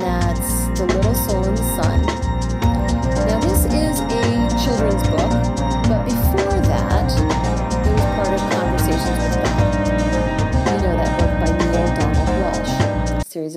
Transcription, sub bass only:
0, 0, Header, 1, 2, 480
1, 0, Start_track
1, 0, Tempo, 535714
1, 435, Time_signature, 4, 2, 24, 8
1, 11854, End_track
2, 0, Start_track
2, 0, Title_t, "Sub bass"
2, 0, Program_c, 0, 38
2, 65, Note_on_c, 0, 34, 93
2, 359, Note_off_c, 0, 34, 0
2, 427, Note_on_c, 0, 34, 98
2, 720, Note_off_c, 0, 34, 0
2, 791, Note_on_c, 0, 34, 97
2, 1082, Note_off_c, 0, 34, 0
2, 1148, Note_on_c, 0, 34, 91
2, 1502, Note_on_c, 0, 29, 98
2, 1516, Note_off_c, 0, 34, 0
2, 1798, Note_off_c, 0, 29, 0
2, 1988, Note_on_c, 0, 34, 97
2, 2281, Note_off_c, 0, 34, 0
2, 2352, Note_on_c, 0, 34, 102
2, 2643, Note_off_c, 0, 34, 0
2, 2712, Note_on_c, 0, 34, 100
2, 3003, Note_off_c, 0, 34, 0
2, 3077, Note_on_c, 0, 34, 86
2, 3437, Note_on_c, 0, 29, 94
2, 3450, Note_off_c, 0, 34, 0
2, 3725, Note_off_c, 0, 29, 0
2, 3911, Note_on_c, 0, 34, 98
2, 4202, Note_off_c, 0, 34, 0
2, 4280, Note_on_c, 0, 34, 99
2, 4567, Note_off_c, 0, 34, 0
2, 4636, Note_on_c, 0, 34, 90
2, 4925, Note_off_c, 0, 34, 0
2, 4991, Note_on_c, 0, 34, 80
2, 5349, Note_on_c, 0, 29, 101
2, 5362, Note_off_c, 0, 34, 0
2, 5641, Note_off_c, 0, 29, 0
2, 5828, Note_on_c, 0, 34, 95
2, 6121, Note_off_c, 0, 34, 0
2, 6190, Note_on_c, 0, 34, 98
2, 6481, Note_off_c, 0, 34, 0
2, 6550, Note_on_c, 0, 34, 94
2, 6842, Note_off_c, 0, 34, 0
2, 6902, Note_on_c, 0, 34, 83
2, 7264, Note_on_c, 0, 29, 96
2, 7277, Note_off_c, 0, 34, 0
2, 7559, Note_off_c, 0, 29, 0
2, 7748, Note_on_c, 0, 34, 100
2, 8041, Note_off_c, 0, 34, 0
2, 8111, Note_on_c, 0, 34, 104
2, 8402, Note_off_c, 0, 34, 0
2, 8469, Note_on_c, 0, 34, 94
2, 8761, Note_off_c, 0, 34, 0
2, 8828, Note_on_c, 0, 34, 90
2, 9191, Note_on_c, 0, 29, 100
2, 9204, Note_off_c, 0, 34, 0
2, 9482, Note_off_c, 0, 29, 0
2, 9676, Note_on_c, 0, 34, 98
2, 9965, Note_off_c, 0, 34, 0
2, 10028, Note_on_c, 0, 34, 106
2, 10321, Note_off_c, 0, 34, 0
2, 10393, Note_on_c, 0, 34, 102
2, 10683, Note_off_c, 0, 34, 0
2, 10753, Note_on_c, 0, 34, 85
2, 11108, Note_on_c, 0, 29, 103
2, 11122, Note_off_c, 0, 34, 0
2, 11401, Note_off_c, 0, 29, 0
2, 11596, Note_on_c, 0, 34, 94
2, 11854, Note_off_c, 0, 34, 0
2, 11854, End_track
0, 0, End_of_file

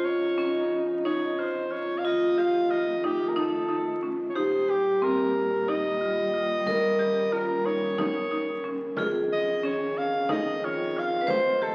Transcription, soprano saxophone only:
0, 0, Header, 1, 2, 480
1, 0, Start_track
1, 0, Tempo, 660793
1, 1483, Time_signature, 7, 3, 24, 8
1, 8534, End_track
2, 0, Start_track
2, 0, Title_t, "Soprano saxophone"
2, 0, Program_c, 0, 64
2, 36, Note_on_c, 0, 73, 88
2, 565, Note_off_c, 0, 73, 0
2, 763, Note_on_c, 0, 73, 86
2, 1010, Note_on_c, 0, 72, 72
2, 1021, Note_off_c, 0, 73, 0
2, 1248, Note_on_c, 0, 73, 81
2, 1259, Note_off_c, 0, 72, 0
2, 1440, Note_on_c, 0, 77, 72
2, 1451, Note_off_c, 0, 73, 0
2, 1490, Note_on_c, 0, 75, 95
2, 1501, Note_off_c, 0, 77, 0
2, 1731, Note_on_c, 0, 77, 97
2, 1742, Note_off_c, 0, 75, 0
2, 1965, Note_on_c, 0, 75, 84
2, 1975, Note_off_c, 0, 77, 0
2, 2216, Note_on_c, 0, 67, 81
2, 2227, Note_off_c, 0, 75, 0
2, 2389, Note_on_c, 0, 70, 52
2, 2400, Note_off_c, 0, 67, 0
2, 2463, Note_on_c, 0, 69, 74
2, 2474, Note_off_c, 0, 70, 0
2, 2934, Note_off_c, 0, 69, 0
2, 3118, Note_on_c, 0, 73, 59
2, 3160, Note_on_c, 0, 72, 94
2, 3171, Note_off_c, 0, 73, 0
2, 3413, Note_on_c, 0, 67, 83
2, 3424, Note_off_c, 0, 72, 0
2, 3661, Note_on_c, 0, 70, 81
2, 3672, Note_off_c, 0, 67, 0
2, 4135, Note_on_c, 0, 75, 100
2, 4146, Note_off_c, 0, 70, 0
2, 5323, Note_on_c, 0, 70, 75
2, 5334, Note_off_c, 0, 75, 0
2, 5562, Note_on_c, 0, 73, 86
2, 5573, Note_off_c, 0, 70, 0
2, 5804, Note_off_c, 0, 73, 0
2, 5812, Note_on_c, 0, 73, 82
2, 6320, Note_off_c, 0, 73, 0
2, 6775, Note_on_c, 0, 75, 98
2, 7012, Note_on_c, 0, 73, 81
2, 7023, Note_off_c, 0, 75, 0
2, 7246, Note_on_c, 0, 77, 97
2, 7257, Note_off_c, 0, 73, 0
2, 7490, Note_on_c, 0, 75, 88
2, 7501, Note_off_c, 0, 77, 0
2, 7734, Note_on_c, 0, 73, 81
2, 7745, Note_off_c, 0, 75, 0
2, 7982, Note_on_c, 0, 77, 88
2, 7993, Note_off_c, 0, 73, 0
2, 8206, Note_off_c, 0, 77, 0
2, 8210, Note_on_c, 0, 72, 100
2, 8446, Note_on_c, 0, 69, 84
2, 8457, Note_off_c, 0, 72, 0
2, 8534, Note_off_c, 0, 69, 0
2, 8534, End_track
0, 0, End_of_file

